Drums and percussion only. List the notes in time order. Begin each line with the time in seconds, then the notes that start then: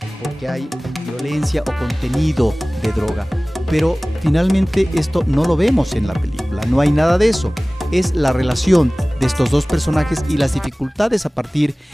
0.01 finger snap, low woodblock
0.25 closed hi-hat, high bongo, low woodblock
0.48 cowbell, low woodblock
0.72 closed hi-hat, high bongo, low woodblock
0.85 low conga
0.96 finger snap, low woodblock
1.08 high bongo
1.19 closed hi-hat, low woodblock
1.43 kick, low woodblock
1.55 cowbell
1.66 closed hi-hat, high bongo, low woodblock
1.90 finger snap, kick, low woodblock
2.03 high bongo
2.14 closed hi-hat, low woodblock
2.37 kick, low woodblock
2.50 high bongo
2.61 closed hi-hat, low woodblock
2.84 finger snap, kick, cowbell, high bongo, low woodblock
2.97 kick
3.08 closed hi-hat, low conga, low woodblock
3.32 kick, high bongo, low woodblock
3.55 closed hi-hat, low woodblock
3.68 high bongo, low conga
3.79 finger snap, kick, low woodblock
4.03 closed hi-hat, low woodblock
4.15 cowbell, high bongo
4.26 kick, low woodblock
4.50 closed hi-hat, high bongo, low woodblock
4.62 kick, low conga
4.73 finger snap, kick, low woodblock
4.97 closed hi-hat, high bongo, low woodblock
5.21 kick, low woodblock
5.33 high bongo
5.44 closed hi-hat, cowbell, low woodblock
5.68 finger snap, kick, low woodblock
5.80 high bongo
5.92 closed hi-hat, low woodblock
6.15 kick, high bongo, low woodblock
6.39 closed hi-hat, low woodblock
6.62 finger snap, kick, high bongo, low woodblock
6.75 kick, cowbell
6.86 closed hi-hat, low conga, low woodblock
6.99 high bongo
7.10 kick, low woodblock
7.33 closed hi-hat, low woodblock
7.46 high bongo, low conga
7.57 finger snap, kick, low woodblock
7.81 closed hi-hat, high bongo, low woodblock
8.04 kick, cowbell, low woodblock
8.28 closed hi-hat, high bongo, low woodblock
8.40 kick, low conga
8.51 finger snap, kick, low woodblock
8.64 high bongo
8.75 closed hi-hat, low woodblock
8.99 kick, cabasa, low woodblock
9.11 cowbell
9.22 closed hi-hat, high bongo, low woodblock
9.35 cabasa
9.46 finger snap, kick, cabasa, low woodblock
9.58 high bongo
9.69 closed hi-hat, low woodblock
9.82 cabasa
9.93 kick, cabasa, low woodblock
10.06 high bongo
10.17 closed hi-hat, low woodblock
10.29 cabasa
10.40 finger snap, kick, cowbell, high bongo, cabasa, low woodblock
10.53 kick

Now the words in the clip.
porque hay violencia o contenido de droga. Pero finalmente esto no lo vemos en la película, no hay nada de eso. Es la relación de estos dos personajes y las dificultades a partir